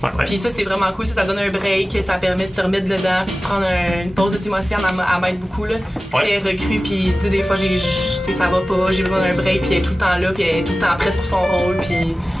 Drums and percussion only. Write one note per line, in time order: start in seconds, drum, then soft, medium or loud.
0.13 kick medium
0.29 high tom loud
0.59 high tom soft
0.73 snare soft
0.73 hi-hat pedal medium
1.03 kick medium
1.18 snare medium
1.48 floor tom soft
1.63 snare soft
1.63 hi-hat pedal medium
1.93 kick medium
2.08 snare soft
2.37 snare medium
2.53 hi-hat pedal medium
2.97 snare loud
3.27 snare medium
3.42 snare loud
3.42 hi-hat pedal medium
3.72 kick medium
3.87 high tom medium
4.18 high tom loud
4.32 hi-hat pedal medium
4.32 high tom medium
4.63 kick medium
4.77 snare loud
5.07 floor tom medium
5.22 floor tom loud
5.22 hi-hat pedal medium
5.53 kick medium
5.69 snare soft
5.99 snare soft
6.14 snare soft
6.14 hi-hat pedal medium
6.44 snare soft
6.59 brush sweep soft
6.59 kick medium
6.59 snare soft
6.59 crash medium
7.05 kick soft
7.05 snare medium
7.05 hi-hat pedal soft
7.50 brush sweep soft
7.50 kick soft
7.50 snare soft
7.95 kick soft
7.95 snare medium
7.95 hi-hat pedal medium
8.41 brush sweep soft
8.41 kick soft
8.41 snare soft
8.86 kick soft
8.86 snare medium
8.86 hi-hat pedal medium
9.16 snare soft
9.31 brush sweep soft
9.31 kick soft
9.31 snare soft
9.75 kick soft
9.75 snare medium
9.75 hi-hat pedal medium
10.05 kick soft
10.05 snare soft
10.20 brush sweep soft
10.20 snare soft
10.65 kick soft
10.65 snare medium
10.65 hi-hat pedal soft
11.11 brush sweep soft
11.11 kick soft
11.11 snare soft
11.56 kick soft
11.56 snare soft
11.56 hi-hat pedal soft
11.86 snare soft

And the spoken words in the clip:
Ouais, ouais. Puis ça, c'est vraiment cool. Ça, ça donne un break, ça permet de te remettre dedans. Puis de prendre un- une pause de m'a- elle m'aide beaucoup. Là. Ouais. Elle recrue, puis dit des fois, j'ai, ça va pas, j'ai besoin d'un break. Puis elle est tout le temps là, puis elle est tout le temps prête pour son rôle. Puis